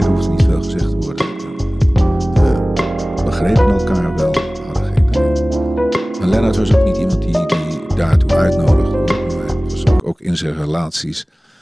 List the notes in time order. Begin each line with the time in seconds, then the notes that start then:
0.00 F#1 F#3 G#3 C#4 E4, shaker
0.04 A3 G#4
0.22 shaker
0.40 kick, closed hi-hat, shaker
0.63 shaker
0.79 G#1, shaker
1.02 shaker
1.18 cross-stick, closed hi-hat, shaker
1.40 shaker
1.59 F#1, shaker
1.81 kick, shaker
1.96 F1 F3 G#3 C4 D#4, kick, closed hi-hat, shaker
2.01 G4
2.21 shaker
2.36 G1 F3 G#3 C4 D#4 G#5, kick, shaker
2.41 A4
2.47 A#4
2.76 F1 D5 F5, cross-stick, closed hi-hat, shaker
2.99 D#5, shaker
3.17 F1 D5, shaker
3.40 F5
3.55 E1 F#3 B3 D4 E4 B4, kick, closed hi-hat, shaker
3.60 G3 F#4
3.79 shaker
3.95 shaker
4.18 C#5, shaker
4.34 cross-stick, closed hi-hat, shaker
4.55 shaker
4.74 G1, shaker
4.97 kick
5.12 D2 A3 C4 D4 E4 C5, closed hi-hat, shaker
5.17 F4
5.36 shaker
5.50 A3 C4 D4 E4, shaker
5.55 F4
5.77 B4
5.92 cross-stick, closed hi-hat, shaker
6.14 shaker
6.31 F#1 A3 C#4 E4 F#4, shaker
6.36 G#4
6.54 shaker
6.71 C#5, kick, closed hi-hat, shaker
6.94 shaker
7.10 G#1, shaker
7.33 D#5, shaker
7.50 cross-stick, closed hi-hat, shaker
7.71 shaker
7.90 F#1, shaker
8.13 kick
8.28 F1 G#3 C4 D#4 F4 D5, closed hi-hat, shaker
8.33 G4
8.51 shaker
8.67 G1 G#3 C4 D#4 F4, kick, shaker
8.72 G4
8.94 C5
9.08 F1, cross-stick, closed hi-hat, shaker
9.30 shaker
9.49 F1, shaker
9.70 shaker
9.85 E1 F#3 B3 D4 E4, kick, closed hi-hat, shaker
9.90 G3 F#4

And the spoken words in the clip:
Er hoefde niet veel gezegd te worden. En, en we begrepen elkaar wel. We hadden geen... geen maar Lennart was ook niet iemand die, die daartoe uitnodigde hoor. Het was ook, ook in zijn relaties